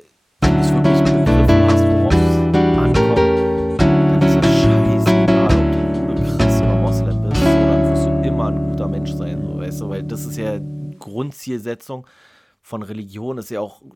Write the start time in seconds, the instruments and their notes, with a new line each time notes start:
0.42 upright bass D2, nylon-string guitar D3 F#3 C#4 E4, kick, cross-stick, closed hi-hat
0.64 closed hi-hat
0.84 nylon-string guitar F#3 C#4 E4, closed hi-hat
1.05 upright bass C#2, kick, cross-stick, closed hi-hat
1.26 upright bass B1, nylon-string guitar B2 A3 D4 E4, kick, closed hi-hat
1.48 upright bass F#2, nylon-string guitar A3 D4 E4, closed hi-hat
1.68 cross-stick, closed hi-hat
1.89 kick, closed hi-hat
2.10 upright bass E2, nylon-string guitar E3 G3 D4 F#4, kick, cross-stick, closed hi-hat
2.32 closed hi-hat
2.53 nylon-string guitar G3 D4 F#4, closed hi-hat
2.74 upright bass B1, kick, closed hi-hat
2.94 upright bass A1, nylon-string guitar A3 C#4 G4 A#4, kick, cross-stick, closed hi-hat
3.16 upright bass E2, nylon-string guitar C#4 G4 A#4, closed hi-hat
3.36 closed hi-hat
3.58 kick, closed hi-hat
3.79 upright bass D2, nylon-string guitar D3 F#3 C#4 E4, kick, cross-stick, closed hi-hat
4.00 closed hi-hat
4.21 nylon-string guitar F#3 C#4 E4, closed hi-hat
4.42 upright bass A1, nylon-string guitar F#3 C#4 E4, kick, cross-stick, closed hi-hat
4.63 upright bass A1, nylon-string guitar A2, kick, closed hi-hat
4.85 upright bass A1, closed hi-hat
5.06 nylon-string guitar F#3 C#4 E4, cross-stick, closed hi-hat
5.28 nylon-string guitar F#3 C#4 E4, kick, closed hi-hat
5.49 upright bass D2, nylon-string guitar D3 F#3 C#4 E4, kick, cross-stick, closed hi-hat
5.72 closed hi-hat
5.94 closed hi-hat
6.16 upright bass A1, kick, closed hi-hat
6.39 upright bass A1, nylon-string guitar A2 F#3 C#4 E4, kick, cross-stick, closed hi-hat
6.63 upright bass A1, closed hi-hat
6.87 closed hi-hat
7.10 kick, closed hi-hat
7.31 upright bass D2, nylon-string guitar D3, kick, crash
7.36 nylon-string guitar F#3
7.42 nylon-string guitar C#4
7.46 nylon-string guitar E4